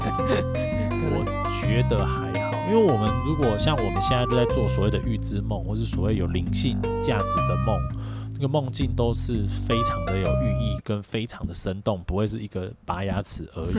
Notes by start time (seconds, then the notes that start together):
Already playing: A1
0.01 G4
0.18 F1 C5
0.55 D#4
0.72 G1
0.91 F4
1.27 D4
1.45 F4
1.62 C2 D#4
1.99 G4
2.16 A1
2.35 D#4
2.52 D#4
2.88 G4
3.06 F1 C5
3.42 D#4
3.60 G1
3.78 F4
3.96 G4
4.31 A#4
4.49 C2 C5
5.03 A1
5.93 F1
6.46 G1
6.83 A#4
7.19 D5
7.36 C2 D#5
7.90 A1
8.81 F1
9.34 G1
9.71 D5
10.07 F5
10.24 C2 D#5
10.78 A1